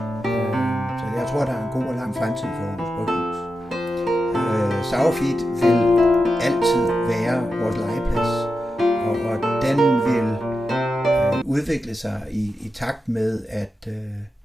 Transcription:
0, 0, Header, 1, 2, 480
1, 0, Start_track
1, 0, Key_signature, -1, "major"
1, 0, Tempo, 636267
1, 395, Time_signature, 4, 2, 24, 8
1, 8613, End_track
2, 0, Start_track
2, 0, Title_t, "Nylon-string guitar"
2, 0, Program_c, 0, 24
2, 0, Note_on_c, 0, 45, 56
2, 0, Note_on_c, 0, 53, 46
2, 0, Note_on_c, 0, 62, 46
2, 0, Note_on_c, 0, 69, 96
2, 178, Note_off_c, 0, 45, 0
2, 181, Note_off_c, 0, 69, 0
2, 181, Note_on_c, 0, 46, 59
2, 184, Note_on_c, 0, 67, 72
2, 372, Note_off_c, 0, 62, 0
2, 394, Note_off_c, 0, 46, 0
2, 394, Note_off_c, 0, 53, 0
2, 398, Note_on_c, 0, 48, 69
2, 669, Note_on_c, 0, 60, 47
2, 881, Note_on_c, 0, 64, 43
2, 1138, Note_off_c, 0, 64, 0
2, 1147, Note_on_c, 0, 64, 40
2, 1351, Note_off_c, 0, 60, 0
2, 1360, Note_on_c, 0, 60, 44
2, 1616, Note_off_c, 0, 64, 0
2, 1625, Note_on_c, 0, 64, 47
2, 1829, Note_off_c, 0, 48, 0
2, 1832, Note_on_c, 0, 50, 52
2, 2097, Note_off_c, 0, 50, 0
2, 2100, Note_on_c, 0, 52, 60
2, 2291, Note_off_c, 0, 64, 0
2, 2293, Note_off_c, 0, 60, 0
2, 2314, Note_off_c, 0, 52, 0
2, 2315, Note_on_c, 0, 41, 63
2, 2316, Note_off_c, 0, 67, 0
2, 2321, Note_on_c, 0, 69, 83
2, 2797, Note_on_c, 0, 53, 59
2, 2798, Note_off_c, 0, 69, 0
2, 2801, Note_on_c, 0, 72, 87
2, 3064, Note_off_c, 0, 72, 0
2, 3067, Note_on_c, 0, 70, 84
2, 3275, Note_on_c, 0, 48, 58
2, 3277, Note_off_c, 0, 70, 0
2, 3280, Note_on_c, 0, 69, 74
2, 3551, Note_on_c, 0, 67, 91
2, 3749, Note_off_c, 0, 53, 0
2, 3756, Note_off_c, 0, 48, 0
2, 3758, Note_on_c, 0, 53, 61
2, 3762, Note_on_c, 0, 60, 43
2, 4026, Note_off_c, 0, 69, 0
2, 4214, Note_off_c, 0, 60, 0
2, 4232, Note_off_c, 0, 41, 0
2, 4235, Note_on_c, 0, 46, 67
2, 4240, Note_off_c, 0, 67, 0
2, 4240, Note_on_c, 0, 65, 86
2, 4509, Note_on_c, 0, 64, 77
2, 4704, Note_off_c, 0, 53, 0
2, 4708, Note_off_c, 0, 65, 0
2, 4713, Note_on_c, 0, 53, 59
2, 4717, Note_on_c, 0, 65, 78
2, 4985, Note_off_c, 0, 65, 0
2, 4990, Note_on_c, 0, 70, 80
2, 5186, Note_off_c, 0, 53, 0
2, 5195, Note_on_c, 0, 53, 59
2, 5199, Note_off_c, 0, 64, 0
2, 5469, Note_on_c, 0, 62, 41
2, 5659, Note_off_c, 0, 53, 0
2, 5668, Note_on_c, 0, 53, 62
2, 5939, Note_off_c, 0, 70, 0
2, 5948, Note_on_c, 0, 70, 42
2, 6130, Note_off_c, 0, 46, 0
2, 6133, Note_off_c, 0, 70, 0
2, 6144, Note_on_c, 0, 46, 74
2, 6152, Note_off_c, 0, 53, 0
2, 6159, Note_on_c, 0, 69, 74
2, 6627, Note_on_c, 0, 55, 56
2, 6631, Note_off_c, 0, 69, 0
2, 6634, Note_on_c, 0, 65, 74
2, 6894, Note_off_c, 0, 65, 0
2, 6897, Note_on_c, 0, 67, 71
2, 7101, Note_off_c, 0, 46, 0
2, 7107, Note_off_c, 0, 67, 0
2, 7110, Note_on_c, 0, 46, 62
2, 7110, Note_on_c, 0, 69, 74
2, 7375, Note_off_c, 0, 69, 0
2, 7378, Note_on_c, 0, 70, 92
2, 7581, Note_off_c, 0, 46, 0
2, 7584, Note_on_c, 0, 45, 64
2, 7847, Note_off_c, 0, 45, 0
2, 7850, Note_on_c, 0, 46, 54
2, 8046, Note_off_c, 0, 55, 0
2, 8062, Note_off_c, 0, 70, 0
2, 8065, Note_on_c, 0, 72, 85
2, 8069, Note_off_c, 0, 46, 0
2, 8071, Note_on_c, 0, 48, 71
2, 8075, Note_on_c, 0, 60, 49
2, 8080, Note_off_c, 0, 62, 0
2, 8083, Note_on_c, 0, 64, 50
2, 8088, Note_on_c, 0, 67, 47
2, 8330, Note_off_c, 0, 72, 0
2, 8333, Note_on_c, 0, 74, 91
2, 8538, Note_off_c, 0, 74, 0
2, 8541, Note_on_c, 0, 72, 85
2, 8551, Note_off_c, 0, 60, 0
2, 8554, Note_on_c, 0, 60, 59
2, 8613, Note_off_c, 0, 48, 0
2, 8613, Note_off_c, 0, 60, 0
2, 8613, Note_off_c, 0, 64, 0
2, 8613, Note_off_c, 0, 67, 0
2, 8613, Note_off_c, 0, 72, 0
2, 8613, End_track
0, 0, End_of_file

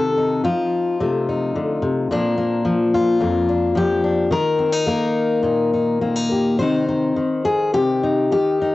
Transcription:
0, 0, Header, 1, 2, 480
1, 0, Start_track
1, 0, Tempo, 552995
1, 1830, Time_signature, 4, 2, 24, 8
1, 3748, Tempo, 571429
1, 7464, End_track
2, 0, Start_track
2, 0, Title_t, "Steel-string acoustic guitar"
2, 0, Program_c, 0, 25
2, 0, Note_on_c, 0, 48, 69
2, 0, Note_on_c, 0, 51, 54
2, 0, Note_on_c, 0, 69, 102
2, 153, Note_on_c, 0, 63, 45
2, 376, Note_off_c, 0, 51, 0
2, 379, Note_on_c, 0, 53, 57
2, 383, Note_off_c, 0, 69, 0
2, 385, Note_off_c, 0, 48, 0
2, 386, Note_on_c, 0, 65, 86
2, 871, Note_on_c, 0, 48, 61
2, 876, Note_on_c, 0, 57, 46
2, 1108, Note_off_c, 0, 63, 0
2, 1119, Note_on_c, 0, 63, 44
2, 1347, Note_off_c, 0, 48, 0
2, 1351, Note_on_c, 0, 50, 57
2, 1578, Note_off_c, 0, 50, 0
2, 1581, Note_on_c, 0, 48, 64
2, 1797, Note_off_c, 0, 53, 0
2, 1804, Note_off_c, 0, 57, 0
2, 1805, Note_off_c, 0, 63, 0
2, 1826, Note_off_c, 0, 48, 0
2, 1827, Note_off_c, 0, 65, 0
2, 1831, Note_on_c, 0, 46, 74
2, 1836, Note_on_c, 0, 53, 50
2, 1843, Note_on_c, 0, 62, 86
2, 1845, Note_on_c, 0, 58, 48
2, 2061, Note_off_c, 0, 58, 0
2, 2064, Note_on_c, 0, 58, 46
2, 2290, Note_off_c, 0, 53, 0
2, 2300, Note_on_c, 0, 53, 66
2, 2554, Note_on_c, 0, 65, 83
2, 2783, Note_on_c, 0, 41, 64
2, 2784, Note_off_c, 0, 46, 0
2, 2786, Note_off_c, 0, 58, 0
2, 2789, Note_on_c, 0, 58, 47
2, 3018, Note_off_c, 0, 62, 0
2, 3028, Note_on_c, 0, 62, 48
2, 3246, Note_off_c, 0, 53, 0
2, 3256, Note_on_c, 0, 53, 61
2, 3269, Note_off_c, 0, 65, 0
2, 3274, Note_on_c, 0, 67, 94
2, 3495, Note_off_c, 0, 62, 0
2, 3505, Note_on_c, 0, 62, 47
2, 3715, Note_off_c, 0, 53, 0
2, 3719, Note_off_c, 0, 62, 0
2, 3720, Note_off_c, 0, 58, 0
2, 3739, Note_on_c, 0, 51, 76
2, 3748, Note_off_c, 0, 41, 0
2, 3748, Note_off_c, 0, 67, 0
2, 3752, Note_on_c, 0, 70, 105
2, 3974, Note_on_c, 0, 60, 45
2, 4088, Note_off_c, 0, 60, 0
2, 4088, Note_on_c, 0, 63, 37
2, 4211, Note_on_c, 0, 58, 61
2, 4212, Note_off_c, 0, 70, 0
2, 4222, Note_on_c, 0, 70, 89
2, 4680, Note_on_c, 0, 46, 58
2, 4681, Note_off_c, 0, 63, 0
2, 4691, Note_on_c, 0, 63, 44
2, 4929, Note_off_c, 0, 63, 0
2, 4939, Note_on_c, 0, 63, 42
2, 5162, Note_off_c, 0, 58, 0
2, 5172, Note_on_c, 0, 58, 57
2, 5174, Note_off_c, 0, 63, 0
2, 5177, Note_on_c, 0, 60, 41
2, 5294, Note_off_c, 0, 60, 0
2, 5294, Note_on_c, 0, 63, 34
2, 5426, Note_off_c, 0, 70, 0
2, 5429, Note_on_c, 0, 67, 42
2, 5638, Note_off_c, 0, 58, 0
2, 5643, Note_off_c, 0, 67, 0
2, 5656, Note_on_c, 0, 72, 102
2, 5665, Note_off_c, 0, 46, 0
2, 5665, Note_off_c, 0, 63, 0
2, 5668, Note_off_c, 0, 51, 0
2, 5672, Note_on_c, 0, 48, 65
2, 5678, Note_on_c, 0, 51, 46
2, 5684, Note_on_c, 0, 63, 49
2, 5895, Note_off_c, 0, 63, 0
2, 5905, Note_on_c, 0, 63, 42
2, 6128, Note_off_c, 0, 51, 0
2, 6138, Note_on_c, 0, 51, 56
2, 6149, Note_off_c, 0, 48, 0
2, 6378, Note_on_c, 0, 68, 84
2, 6619, Note_off_c, 0, 68, 0
2, 6619, Note_on_c, 0, 48, 59
2, 6622, Note_on_c, 0, 67, 95
2, 6860, Note_off_c, 0, 63, 0
2, 6861, Note_off_c, 0, 72, 0
2, 6870, Note_on_c, 0, 63, 46
2, 7097, Note_off_c, 0, 51, 0
2, 7104, Note_off_c, 0, 48, 0
2, 7104, Note_off_c, 0, 67, 0
2, 7107, Note_on_c, 0, 51, 58
2, 7112, Note_on_c, 0, 67, 86
2, 7346, Note_off_c, 0, 63, 0
2, 7358, Note_on_c, 0, 63, 48
2, 7464, Note_off_c, 0, 51, 0
2, 7464, Note_off_c, 0, 63, 0
2, 7464, Note_off_c, 0, 67, 0
2, 7464, End_track
0, 0, End_of_file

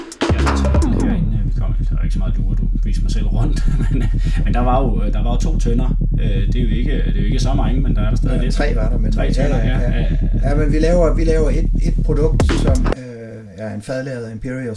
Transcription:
0, 0, Header, 1, 3, 480
1, 0, Start_track
1, 0, Tempo, 500000
1, 12412, End_track
2, 0, Start_track
2, 0, Title_t, "Wobble bass"
2, 0, Program_c, 0, 39
2, 281, Note_on_c, 0, 37, 95
2, 776, Note_off_c, 0, 37, 0
2, 786, Note_on_c, 0, 29, 98
2, 1113, Note_off_c, 0, 29, 0
2, 1122, Note_on_c, 0, 27, 89
2, 6499, Note_off_c, 0, 27, 0
2, 6515, Note_on_c, 0, 27, 86
2, 11890, Note_off_c, 0, 27, 0
2, 11903, Note_on_c, 0, 27, 101
2, 12397, Note_off_c, 0, 27, 0
2, 12412, End_track
3, 0, Start_track
3, 0, Title_t, "Drums"
3, 113, Note_on_c, 9, 42, 69
3, 209, Note_off_c, 9, 42, 0
3, 212, Note_on_c, 9, 39, 38
3, 212, Note_on_c, 9, 40, 93
3, 281, Note_on_c, 9, 36, 103
3, 308, Note_off_c, 9, 39, 0
3, 308, Note_off_c, 9, 40, 0
3, 377, Note_off_c, 9, 36, 0
3, 379, Note_on_c, 9, 40, 54
3, 451, Note_on_c, 9, 39, 117
3, 451, Note_on_c, 9, 42, 79
3, 475, Note_off_c, 9, 40, 0
3, 547, Note_off_c, 9, 39, 0
3, 547, Note_off_c, 9, 42, 0
3, 620, Note_on_c, 9, 38, 60
3, 620, Note_on_c, 9, 42, 36
3, 714, Note_on_c, 9, 36, 59
3, 716, Note_off_c, 9, 38, 0
3, 716, Note_off_c, 9, 42, 0
3, 716, Note_on_c, 9, 38, 59
3, 788, Note_on_c, 9, 42, 71
3, 788, Note_on_c, 9, 47, 85
3, 810, Note_off_c, 9, 36, 0
3, 812, Note_off_c, 9, 38, 0
3, 884, Note_off_c, 9, 42, 0
3, 884, Note_off_c, 9, 47, 0
3, 959, Note_on_c, 9, 42, 40
3, 959, Note_on_c, 9, 47, 76
3, 1055, Note_off_c, 9, 42, 0
3, 1055, Note_off_c, 9, 47, 0
3, 1055, Note_on_c, 9, 45, 86
3, 1151, Note_off_c, 9, 45, 0
3, 11902, Note_on_c, 9, 36, 122
3, 11904, Note_on_c, 9, 42, 82
3, 11998, Note_off_c, 9, 36, 0
3, 12000, Note_off_c, 9, 42, 0
3, 12002, Note_on_c, 9, 40, 83
3, 12074, Note_on_c, 9, 42, 41
3, 12098, Note_off_c, 9, 40, 0
3, 12167, Note_on_c, 9, 36, 62
3, 12170, Note_off_c, 9, 42, 0
3, 12242, Note_on_c, 9, 42, 74
3, 12263, Note_off_c, 9, 36, 0
3, 12338, Note_off_c, 9, 42, 0
3, 12340, Note_on_c, 9, 39, 40
3, 12412, Note_off_c, 9, 39, 0
3, 12412, End_track
0, 0, End_of_file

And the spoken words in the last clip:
jeres matrikel herinde. Vi kom, der er ikke så meget lure, du viser mig selv rundt, men, men der var jo der var jo to tønder. Øh, Det er jo ikke, det er jo ikke så mange, men der er der stadig Ja, lidt. tre var der, men Tre tønder, ja. ja. ja. Ja, men vi laver, vi laver et, et produkt, som øh, er en fadlavet Imperial